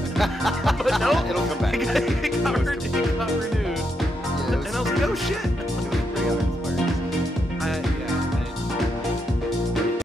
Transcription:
Already playing: analog polysynth F3 C4 D#4 A#4
0.05 muted fingered electric bass stroke, closed hi-hat, shaker
0.16 fingered electric bass F2, analog polysynth F3 C4 D#4 A#4, kick, snare, closed hi-hat, shaker
0.40 fingered electric bass F1, analog polysynth F3 C4 D#4 A#4, open hi-hat, shaker
0.54 closed hi-hat, shaker
0.64 fingered electric bass A#2, analog polysynth G3 D4 F4 A#4, kick, closed hi-hat, shaker
0.78 open hi-hat
0.88 fingered electric bass A#1, open hi-hat, shaker
1.01 analog polysynth G3 D4 F4 A#4, muted fingered electric bass stroke, closed hi-hat, shaker
1.12 fingered electric bass A#2, kick, snare, closed hi-hat, shaker
1.35 fingered electric bass A#1, analog polysynth G3 D4 F4 A#4, open hi-hat, shaker
1.49 closed hi-hat, shaker
1.60 fingered electric bass A#2, kick, closed hi-hat, shaker
1.73 analog polysynth G3 D4 F4 A#4
1.84 fingered electric bass A#1, open hi-hat, shaker
1.97 muted fingered electric bass stroke, closed hi-hat, shaker
2.08 fingered electric bass A#2, analog polysynth G3 D4 F4 A#4, kick, snare, closed hi-hat, shaker
2.31 fingered electric bass A#1, analog polysynth G3 D4 F4 A#4, open hi-hat, shaker
2.46 closed hi-hat, shaker
2.55 fingered electric bass F2, analog polysynth F3 C4 D#4 A#4, kick, closed hi-hat, shaker
2.80 fingered electric bass F1, open hi-hat, shaker
2.93 analog polysynth F3 C4 D#4 A#4, muted fingered electric bass stroke, closed hi-hat, shaker
3.04 fingered electric bass F2, kick, snare, closed hi-hat, shaker
3.27 fingered electric bass F1, analog polysynth F3 C4 D#4 A#4, open hi-hat, shaker
3.41 closed hi-hat, shaker
3.52 fingered electric bass F2, kick, closed hi-hat, shaker
3.65 analog polysynth F3 C4 D#4 A#4
3.76 fingered electric bass F1, open hi-hat, shaker
3.89 muted fingered electric bass stroke, closed hi-hat, shaker
3.99 fingered electric bass F2, analog polysynth F3 C4 D#4 A#4, kick, snare, closed hi-hat, shaker
4.23 fingered electric bass F1, analog polysynth F3 C4 D#4 A#4, open hi-hat, shaker
4.38 closed hi-hat, shaker
4.47 fingered electric bass A#2, analog polysynth G3 D4 F4 A#4, kick, closed hi-hat, shaker
4.62 open hi-hat
4.72 fingered electric bass A#1, open hi-hat, shaker
4.85 analog polysynth G3 D4 F4 A#4, muted fingered electric bass stroke, closed hi-hat, shaker
4.96 fingered electric bass A#2, kick, snare, closed hi-hat, shaker
5.20 fingered electric bass A#1, analog polysynth G3 D4 F4 A#4, open hi-hat, shaker
5.34 closed hi-hat, shaker
5.44 fingered electric bass A#2, kick, closed hi-hat, shaker
5.57 analog polysynth G3 D4 F4 A#4
5.68 fingered electric bass A#1, open hi-hat, shaker
5.82 muted fingered electric bass stroke, closed hi-hat, shaker
5.92 fingered electric bass A#2, analog polysynth G3 D4 F4 A#4, kick, snare, closed hi-hat, shaker
6.16 fingered electric bass A#1, analog polysynth G3 D4 F4 A#4, open hi-hat, shaker
6.30 closed hi-hat, shaker
6.40 fingered electric bass F2, analog polysynth F3 C4 D#4 A#4, kick, closed hi-hat, shaker
6.64 fingered electric bass F1, open hi-hat, shaker
6.78 analog polysynth F3 C4 D#4 A#4, muted fingered electric bass stroke, closed hi-hat, shaker
6.88 fingered electric bass F2, kick, snare, closed hi-hat, shaker
7.12 fingered electric bass F1, analog polysynth F3 C4 D#4 A#4, open hi-hat, shaker
7.26 closed hi-hat, shaker
7.36 fingered electric bass F2, kick, closed hi-hat, shaker
7.49 analog polysynth F3 C4 D#4 A#4
7.60 fingered electric bass F1, open hi-hat, shaker
7.74 muted fingered electric bass stroke, closed hi-hat, shaker
7.84 fingered electric bass F2, analog polysynth F3 C4 D#4 A#4, kick, snare, closed hi-hat, shaker
8.08 fingered electric bass F1, analog polysynth F3 C4 D#4 A#4, open hi-hat, shaker
8.22 closed hi-hat, shaker
8.32 fingered electric bass A#2, analog polysynth G3 D4 F4 A#4, kick, closed hi-hat, shaker
8.46 open hi-hat
8.56 fingered electric bass A#1, open hi-hat, shaker
8.70 analog polysynth G3 D4 F4 A#4, muted fingered electric bass stroke, closed hi-hat, shaker
8.80 fingered electric bass A#2, kick, snare, closed hi-hat, shaker
9.04 fingered electric bass A#1, analog polysynth G3 D4 F4 A#4, open hi-hat, shaker
9.18 closed hi-hat, shaker
9.28 fingered electric bass A#2, kick, closed hi-hat, shaker
9.41 analog polysynth G3 D4 F4 A#4, snare
9.52 fingered electric bass A#1, open hi-hat, shaker
9.66 closed hi-hat, shaker
9.76 fingered electric bass A#2, analog polysynth G3 D4 F4 A#4, snare, closed hi-hat, shaker

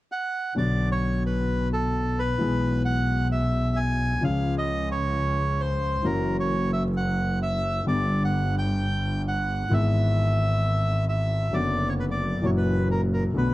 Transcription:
0.12 bandoneon F#5
0.55 double bass B1, grand piano B1 B2 D3 F#3 B3 F#4, bandoneon D5
0.92 bandoneon C#5
1.26 bandoneon B4
1.73 bandoneon A4
2.19 bandoneon B4
2.38 double bass B1, grand piano B1 B2 E3 G#3 B3
2.42 grand piano G#4
2.85 bandoneon F#5
3.32 bandoneon E5
3.76 bandoneon G#5
4.21 double bass C#2, grand piano C#2 C#3 F3 G#3 C#4 G#4, bandoneon F5
4.58 bandoneon D#5
4.92 bandoneon C#5
5.60 bandoneon C5
6.02 double bass F#1, grand piano F#2 E3 F#3 A#3 C#4, bandoneon A#4
6.06 grand piano F#4
6.40 bandoneon C#5
6.73 bandoneon E5
6.97 bandoneon F#5
7.42 bandoneon E5
7.85 grand piano G1 G2 D3 G3 B3 G4, double bass G1, bandoneon D5
8.25 bandoneon F#5
8.58 bandoneon G5
9.28 bandoneon F#5
9.69 grand piano G#1 G#2 E3 G#3 B3 G#4, double bass G#1
9.73 bandoneon E5
11.09 bandoneon E5
11.51 double bass F#1, grand piano F#2 D3 F#3 B3, bandoneon D5
11.55 grand piano F#4
11.89 bandoneon C#5
12.00 bandoneon B4
12.11 bandoneon D5
12.41 double bass F#1, grand piano F#2 A#2 E3 F#3 C#4
12.45 grand piano F#4, bandoneon C#5
12.57 bandoneon B4
12.91 bandoneon A#4
13.14 bandoneon A#4
13.33 grand piano B1 B2 D3 A3 B3 F#4, double bass B1
13.38 bandoneon B4

